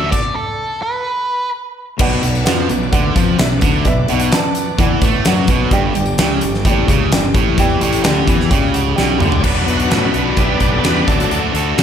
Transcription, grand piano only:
2.00 B4 D5 F#5
2.24 B4 D5 F#5
2.44 B4 D5 F#5
2.92 B4 D5 F#5
3.38 B4 D5 E5
3.85 B4 D5 E5
4.08 B4 D5 F#5
4.33 B4 D5 A5
4.80 B4 D5 F#5
5.26 B4 D5 F#5
5.72 G4 D5 G5
5.96 G4 D5 G5
6.19 G4 D5 G5
6.65 G4 D5 G5
7.12 G4 D5 G5
7.59 G4 D5 G5
7.82 G4 D5 G5
8.05 G4 D5 G5
8.49 G4 D5 G5
8.74 F#5
8.95 G4 D5 G5
9.19 B5

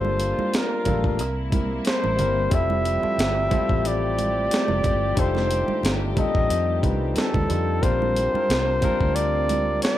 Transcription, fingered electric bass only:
Already playing: G1
0.39 muted fingered electric bass stroke
0.86 A1
1.20 C2
2.05 A1
2.20 G1
2.52 F1
3.04 muted fingered electric bass stroke
3.18 G1
3.70 A1
4.69 F1
4.85 G1
5.17 F1
5.69 muted fingered electric bass stroke
5.83 G1
6.35 A1
6.50 F2
6.83 C2
7.17 muted fingered electric bass stroke
7.34 D2
7.50 F2
7.83 A#1
8.34 muted fingered electric bass stroke
8.50 C2
9.01 D2

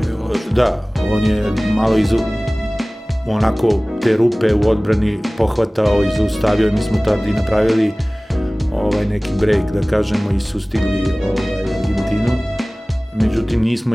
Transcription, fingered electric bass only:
0.03 B1
0.65 F#1
0.96 G#1
2.04 F#1
2.18 G#1
2.47 G1
5.85 G#1
6.94 F#1
7.08 G#1
7.37 G1
8.30 G#1
9.39 G#1
9.52 G#1
9.82 B1
10.45 F#1
10.75 G#1
11.84 F#1
11.98 G#1
12.27 G1
13.20 G#1

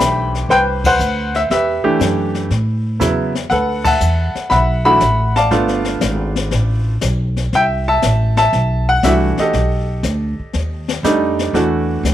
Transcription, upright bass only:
0.00 B1
0.49 C2
0.99 D2
1.50 E2
1.85 muted upright bass stroke
2.00 F#2
2.51 A2
3.00 E2
3.51 D2
4.01 E2
4.35 muted upright bass stroke
4.51 B1
5.01 A1
5.51 G1
6.01 G#1
6.52 A1
7.02 B1
7.53 C2
8.03 A1
8.53 B1
9.03 C2
9.38 muted upright bass stroke
9.53 B1
10.03 D2
10.39 muted upright bass stroke
10.54 D#2
11.03 F2
11.53 E2
12.03 D2

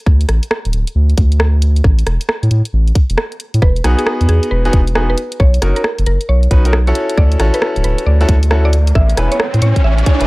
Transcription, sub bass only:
0.06 D2
0.29 A1
0.65 D1
0.73 D1
0.95 D2
1.18 D2
1.84 A1
2.06 E1
2.43 A2
2.51 A2
2.73 A1
3.10 E1
3.54 A2
3.62 E1
3.84 B1
4.21 E2
4.29 E2
4.51 E1
4.73 E1
5.40 B1
5.62 F#1
5.99 F#1
6.06 F#1
6.29 B1
6.51 B1
7.18 D2
7.40 A1
7.76 D1
7.84 D1
8.06 D2
8.29 D2
8.95 A1
9.17 E1
9.54 A2
9.62 A2
9.84 A1
10.21 E1

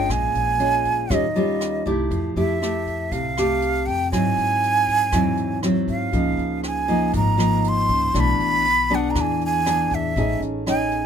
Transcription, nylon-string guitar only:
Already playing: G#3 C#4 F4
0.09 A#2
0.59 G#3 C#4 F4
1.10 D#3 G3 C#4 F4
1.36 G3 C#4 F4
1.86 A3 E4 G4
2.11 F3
2.37 A3 E4 G4
2.62 A3 E4 G4
3.12 C3
3.38 A3 G4
4.12 G#2 F#3 C4 E4
5.13 G#2 F#3 C4 E4
5.63 F#3 C4 E4
6.12 C#3 F3 A#3 D#4
6.88 F3 A#3 D#4
7.13 G#2
7.38 F3 A#3 D#4
8.14 B2 E3 A3 D4
8.90 B3 D4 G#4
9.15 E3
9.66 B3 D4 G#4
10.17 A3 C#4 D#4 G#4
10.66 C#4 D#4 G#4

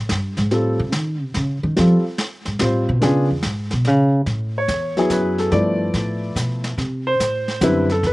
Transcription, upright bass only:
0.11 G2
0.38 G#2
0.53 A2
0.79 C3
0.95 D#3
1.22 C3
1.36 C#3
1.63 D#3
1.79 F3
2.47 G#2
2.62 A2
2.89 B2
3.03 C#3
3.30 E2
3.45 G#2
3.73 B2
3.87 C#3
4.26 A2
4.68 E2
5.10 F#2
5.52 G2
5.94 A2
6.36 B2
6.78 C3
7.20 A2
7.61 F#2
8.03 E2

